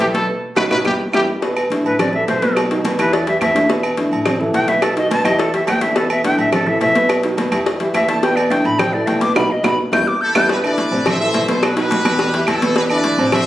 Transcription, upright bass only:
0.00 0.27 B1 medium
0.56 0.67 B1 loud
0.71 0.82 B1 loud
0.85 0.96 E2 loud
1.14 1.24 E2 medium
1.84 2.24 A1 medium
2.28 2.93 B1 medium
2.98 3.38 E2 medium
3.41 4.06 E2 loud
4.11 4.51 A1 loud
4.53 5.19 B1 medium
5.24 5.64 E2 medium
5.67 6.33 E2 medium
6.38 6.78 A1 medium
6.81 7.46 B1 medium
7.51 7.91 E2 medium
7.93 8.59 E2 loud
8.64 9.04 A1 loud
9.07 9.34 B1 medium
9.35 9.46 B1 loud
9.63 9.74 B1 loud
9.92 10.03 E2 loud
10.35 10.45 E2 loud
10.91 11.31 A1 medium
11.34 12.00 B1 medium
12.05 12.44 E2 medium
12.48 13.13 E2 medium
13.17 13.46 A1 medium

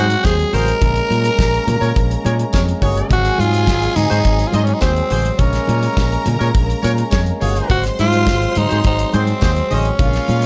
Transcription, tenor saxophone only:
0.00 0.27 F#4 loud
0.25 0.56 G#4 loud
0.54 2.25 A#4 loud
3.13 3.41 F#4 loud
3.40 3.98 F4 loud
3.96 4.49 D#4 loud
4.47 4.57 F4 medium
4.56 4.66 D#4 medium
4.64 4.75 C#4 medium
4.74 4.80 D#4 medium
4.81 5.40 C4 loud
5.39 6.54 C#4 medium
7.71 7.83 F#4 loud
8.00 8.59 F4 loud
8.57 8.85 D#4 loud
8.86 9.17 D#4 loud
9.16 9.75 C4 loud
9.74 10.45 C#4 medium

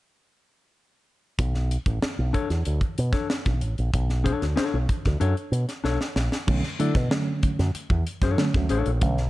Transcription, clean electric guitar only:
2.33 2.48 D4 medium
2.33 2.48 A4 medium
2.33 2.49 C#5 medium
3.12 3.28 D4 medium
3.12 3.27 A4 medium
3.12 3.27 C#5 medium
4.24 4.45 D4 medium
4.24 4.45 A4 medium
4.24 4.45 C#5 medium
4.56 4.77 D4 medium
4.56 4.77 A4 medium
4.56 4.77 C#5 medium
5.20 5.34 D4 medium
5.20 5.35 A4 medium
5.20 5.35 C#5 medium
5.84 5.98 D4 medium
5.84 5.99 A4 medium
5.84 5.99 C#5 medium
6.80 6.94 D4 medium
6.80 6.94 A4 medium
6.80 6.94 D5 medium
8.23 8.43 D4 medium
8.23 8.43 A4 medium
8.23 8.43 C#5 medium
8.69 8.90 D4 medium
8.69 8.90 A4 medium
8.69 8.91 C#5 medium

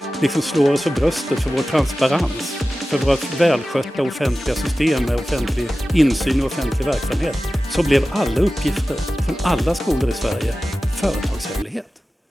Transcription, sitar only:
0.00 0.11 A3 medium
0.25 0.48 C4 loud
0.66 0.83 C4 loud
0.96 1.14 D4 loud
1.27 1.45 D4 medium
1.58 1.76 A#3 medium
1.89 2.12 D4 medium
2.30 2.48 D4 loud
2.61 2.78 C4 loud
2.92 3.09 C4 medium
3.22 3.40 A3 loud
4.25 4.43 D4 loud
4.56 4.74 D4 loud
4.87 5.04 A#3 medium
5.18 5.41 D4 medium
5.59 5.76 D4 loud
5.90 6.07 C4 loud
6.20 6.38 C4 medium
6.51 6.69 A3 loud
6.82 7.05 C4 loud
7.23 7.41 C4 medium
7.54 7.71 D4 loud
7.85 8.02 D4 medium
8.16 8.33 A#3 loud
8.46 8.70 D4 loud
8.88 9.05 D4 loud
9.18 9.36 C4 loud
9.49 9.67 C4 medium
9.80 9.97 A3 loud
10.11 10.34 G3 medium
10.52 10.69 F3 loud
10.83 11.00 D4 loud
11.14 11.31 D4 medium
11.44 11.62 A#3 loud

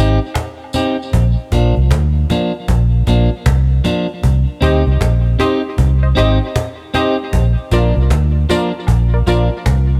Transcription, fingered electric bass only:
0.00 0.17 G#1 loud
1.14 1.34 A#1 loud
1.52 1.73 A#1 loud
1.77 1.89 C2 medium
1.91 2.24 D2 medium
2.69 3.02 A#1 loud
3.07 3.28 A#1 medium
3.46 3.79 C2 medium
4.24 4.44 C2 loud
4.62 4.83 D2 medium
4.87 4.99 C2 loud
5.01 5.34 A#1 medium
5.78 6.12 C2 loud
6.17 6.38 G#1 loud
7.34 7.54 A#1 loud
7.72 7.93 A#1 loud
7.97 8.09 C2 medium
8.11 8.44 D2 medium
8.88 9.22 A#1 loud
9.27 9.48 A#1 medium
9.66 10.00 C2 medium

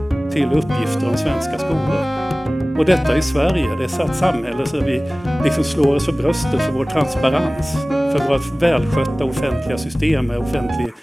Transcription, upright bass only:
0.10 0.51 F2 medium
0.54 1.22 G#2 medium
1.27 1.69 D#2 loud
1.72 2.40 G#1 medium
2.45 2.86 D#2 loud
2.89 3.58 C2 medium
3.63 4.04 F2 loud
4.06 4.75 A#1 medium
4.80 5.22 F2 loud
5.24 5.93 D#2 medium
5.98 6.39 A#1 loud
6.42 7.11 G#1 medium
7.15 7.57 D#2 loud
7.59 8.28 D#2 medium
8.33 8.74 A#1 loud
8.77 9.46 G#1 medium
9.51 9.92 D#2 medium
9.95 10.63 G#1 medium
10.69 10.86 D#2 medium

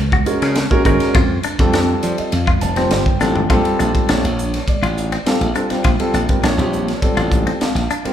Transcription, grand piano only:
0.26 0.53 G#3 medium
0.26 0.53 C#4 medium
0.26 0.53 F#4 medium
0.26 0.54 A#4 medium
0.70 0.79 G#3 medium
0.70 0.80 C#4 medium
0.70 0.80 F#4 medium
0.70 0.80 A#4 loud
0.85 1.15 G#3 medium
0.85 1.15 C#4 medium
0.85 1.15 F#4 medium
0.85 1.15 A#4 loud
1.59 2.30 G3 medium
1.59 2.30 C4 medium
1.59 2.30 F4 medium
1.59 2.30 A4 medium
2.03 2.17 D5 medium
2.19 2.32 D#5 medium
2.33 2.46 F5 medium
2.48 2.61 F5 medium
2.62 2.89 A5 medium
2.76 3.03 G3 medium
2.76 3.03 C4 medium
2.76 3.03 F4 medium
2.76 3.03 C5 medium
2.91 3.46 G5 medium
3.21 3.39 G3 medium
3.21 3.39 C4 medium
3.21 3.39 F4 medium
3.21 3.39 A4 medium
3.50 4.21 G3 medium
3.50 4.21 C4 medium
3.50 4.21 F4 medium
3.50 4.21 A4 loud
4.10 4.64 C#5 medium
4.69 5.23 D5 medium
5.25 5.44 G3 medium
5.25 5.44 C4 medium
5.25 5.44 F4 medium
5.25 5.44 A4 medium
5.25 5.81 F5 medium
5.55 5.64 G3 medium
5.55 5.64 C4 medium
5.55 5.64 F4 medium
5.55 5.65 A4 medium
5.70 5.88 G3 medium
5.70 5.88 C4 medium
5.70 5.88 F4 medium
5.70 5.88 C5 medium
6.00 6.17 G3 medium
6.00 6.17 C4 medium
6.00 6.17 F4 medium
6.00 6.17 A4 medium
6.29 6.46 G3 medium
6.29 6.46 C4 medium
6.29 6.47 F4 medium
6.29 6.47 A#4 medium
6.44 6.97 C#5 medium
6.58 6.85 G3 medium
6.58 6.85 C4 medium
6.58 6.85 F4 medium
6.58 6.85 G4 medium
6.98 7.64 G3 medium
6.98 7.64 C4 medium
6.98 7.64 F4 medium
6.98 7.64 A4 medium
6.98 7.02 C#5 soft
7.03 7.57 D5 medium
7.64 8.13 F5 medium
8.05 8.13 G3 medium
8.05 8.13 C4 medium
8.05 8.13 F4 medium
8.05 8.13 A#4 medium

